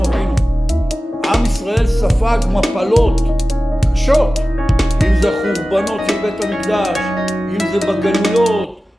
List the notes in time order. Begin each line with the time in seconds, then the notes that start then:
Already playing: A#1 B3 D#4 B4 D#5
0.04 C#4 C#5, closed hi-hat
0.16 E1
0.26 A#1 D#4 D#5
0.37 D#1, kick, closed hi-hat
0.69 D#2 E4 E5, closed hi-hat
0.81 D#1
0.91 D#4 D#5, closed hi-hat
1.12 C#4 C#5
1.24 snare
1.34 D#1 D#4 D#5, snare
1.45 closed hi-hat
1.56 closed hi-hat
1.77 D#1 A#3 A#4, kick, closed hi-hat
1.99 B3 B4
2.10 D#1, kick, closed hi-hat
2.32 C#4 C#5
2.42 closed hi-hat
2.53 D#4 D#5
2.63 E4 E5, snare, closed hi-hat
2.96 D#1 D#4 D#5, kick, closed hi-hat
3.07 D#1 C#4 C#5
3.18 closed hi-hat
3.28 D#4 D#5
3.40 closed hi-hat
3.50 C#4 C#5, closed hi-hat
3.72 D#4 D#5
3.83 D#1, kick, closed hi-hat
4.14 E4 E5, closed hi-hat
4.36 D#4 D#5, closed hi-hat
4.58 C#4 C#5
4.69 D#1, kick
4.79 D#1, snare
4.91 closed hi-hat
5.01 A#1 D#4 D#5, kick, closed hi-hat
5.22 F#3 A#3 F#4 A#4, closed hi-hat
5.44 B3 B4
5.55 closed hi-hat
5.77 C#4 C#5
5.87 closed hi-hat
5.98 D#4 D#5
6.09 E4 E5, snare, closed hi-hat
6.42 D#4 D#5, closed hi-hat
6.52 C#4 C#5
6.63 closed hi-hat
6.73 D#4 D#5
6.85 closed hi-hat
6.95 C#4 C#5, closed hi-hat
7.17 D#4 D#5
7.28 closed hi-hat
7.60 E4 E5, closed hi-hat
7.81 D#4 D#5, closed hi-hat
8.03 C#4 C#5
8.15 snare
8.24 D#4 D#5, snare
8.36 closed hi-hat
8.46 closed hi-hat